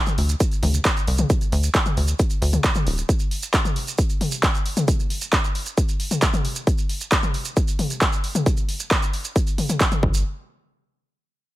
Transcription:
0.06 mid tom, maracas
0.18 analog synth bass D2, open hi-hat
0.29 closed hi-hat, maracas
0.40 kick, closed hi-hat, maracas
0.51 closed hi-hat, maracas
0.63 analog synth bass D2, open hi-hat, mid tom
0.74 closed hi-hat, maracas
0.85 kick, clap, closed hi-hat, maracas
0.97 maracas
1.07 analog synth bass C2, open hi-hat
1.18 closed hi-hat, mid tom, maracas
1.30 kick, closed hi-hat, maracas
1.41 closed hi-hat, maracas
1.52 analog synth bass D2, open hi-hat
1.63 closed hi-hat, maracas
1.75 kick, clap, closed hi-hat, maracas
1.86 mid tom, maracas
1.97 analog synth bass D2, open hi-hat
2.08 closed hi-hat, maracas
2.19 kick, closed hi-hat, maracas
2.30 closed hi-hat, maracas
2.42 analog synth bass D2, open hi-hat
2.53 closed hi-hat, mid tom, maracas
2.64 kick, clap, closed hi-hat, maracas
2.75 mid tom, maracas
2.87 analog synth bass D1, open hi-hat
2.98 closed hi-hat, maracas
3.09 kick, closed hi-hat, maracas
3.19 maracas
3.31 open hi-hat
3.43 closed hi-hat, maracas
3.54 kick, clap, closed hi-hat, maracas
3.65 mid tom, maracas
3.76 open hi-hat
3.87 closed hi-hat, maracas
3.98 kick, closed hi-hat, maracas
4.10 closed hi-hat, maracas
4.21 open hi-hat, mid tom
4.32 closed hi-hat, maracas
4.43 kick, clap, closed hi-hat, maracas
4.55 maracas
4.66 open hi-hat
4.77 closed hi-hat, mid tom, maracas
4.88 kick, closed hi-hat, maracas
5.00 maracas
5.10 open hi-hat
5.21 closed hi-hat, maracas
5.32 kick, clap, closed hi-hat, maracas
5.44 maracas
5.55 open hi-hat
5.66 closed hi-hat, maracas
5.77 kick, closed hi-hat, maracas
5.89 closed hi-hat, maracas
6.00 open hi-hat
6.11 closed hi-hat, mid tom, maracas
6.22 kick, clap, closed hi-hat, maracas
6.33 mid tom, maracas
6.45 open hi-hat
6.56 closed hi-hat, maracas
6.67 kick, closed hi-hat, maracas
6.78 maracas
6.89 open hi-hat
7.01 closed hi-hat, maracas
7.12 kick, clap, closed hi-hat, maracas
7.23 mid tom, maracas
7.34 open hi-hat
7.45 closed hi-hat, maracas
7.57 kick, closed hi-hat, maracas
7.68 closed hi-hat, maracas
7.79 open hi-hat, mid tom
7.90 closed hi-hat, maracas
8.01 kick, clap, closed hi-hat, maracas
8.13 maracas
8.24 open hi-hat
8.35 closed hi-hat, mid tom, maracas
8.46 kick, closed hi-hat, maracas
8.57 closed hi-hat, maracas
8.69 open hi-hat
8.80 closed hi-hat, maracas
8.91 kick, clap, closed hi-hat, maracas
9.02 closed hi-hat, maracas
9.13 open hi-hat
9.25 closed hi-hat, maracas
9.36 kick, closed hi-hat, maracas
9.47 closed hi-hat, maracas
9.58 open hi-hat, mid tom
9.69 closed hi-hat, mid tom, maracas
9.80 kick, clap, closed hi-hat, maracas
9.92 closed hi-hat, mid tom, maracas
10.03 analog synth bass G1, kick
10.14 maracas

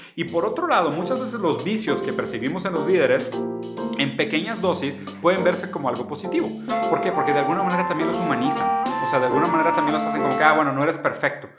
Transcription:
0.26 upright bass G1, open hi-hat
0.72 closed hi-hat
1.00 grand piano G3 C4 F4 A4, muted upright bass stroke
1.13 upright bass A#1, open hi-hat
1.59 cross-stick, closed hi-hat
1.72 upright bass C2
1.86 upright bass D2, grand piano G3 C4 F4 C5
2.00 upright bass D2, open hi-hat
2.46 closed hi-hat
2.75 grand piano A3 D4 G4 A#4, open hi-hat
2.88 upright bass A#1, open hi-hat
3.18 snare
3.32 grand piano F3 A#3 E4 G4, cross-stick, closed hi-hat
3.63 open hi-hat
3.77 upright bass D2, grand piano A#3 E4 A4 C5, open hi-hat
4.19 upright bass D2, closed hi-hat
4.50 open hi-hat
4.63 upright bass G2, open hi-hat
5.07 cross-stick, closed hi-hat
5.36 upright bass F#2, grand piano A3 D4 G4 A#4, open hi-hat
5.51 upright bass G2, open hi-hat
5.95 closed hi-hat
6.24 grand piano G3 C4 F4 A4, muted upright bass stroke
6.37 upright bass D2, open hi-hat
6.68 tenor saxophone A3, flute F5, snare
6.81 grand piano G3 C4 F4 A4, cross-stick, closed hi-hat
7.12 tenor saxophone A#3, flute G5, kick
7.26 upright bass G1, open hi-hat
7.57 tenor saxophone A#3, flute G5
7.70 tenor saxophone C4, flute A5, closed hi-hat
7.98 grand piano F3 A#3 E4 G4, tenor saxophone G3, flute E5, open hi-hat
8.11 upright bass D2, tenor saxophone A3, flute F5, open hi-hat
8.44 tenor saxophone A#3, flute G5
8.55 tenor saxophone A#3, flute G5, cross-stick, closed hi-hat
8.84 upright bass F#1, tenor saxophone C4, snare, ride
8.89 flute A5
8.99 upright bass A#1
9.29 grand piano A3 D4 G4 A#4, tenor saxophone C4, flute A5
9.42 upright bass A1, tenor saxophone D4, closed hi-hat
9.47 flute A#5
9.74 open hi-hat
9.86 upright bass D2, tenor saxophone A3, flute F5, open hi-hat
10.16 grand piano G3 C4 F4 A4, tenor saxophone A3, flute F5
10.31 cross-stick, closed hi-hat

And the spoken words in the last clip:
Y por otro lado, muchas veces los vicios que percibimos en los líderes en pequeñas dosis pueden verse como algo positivo. ¿Por qué? Porque de alguna manera también los humanizan. O sea, de alguna manera también los hacen como que, ah, bueno, no eres perfecto.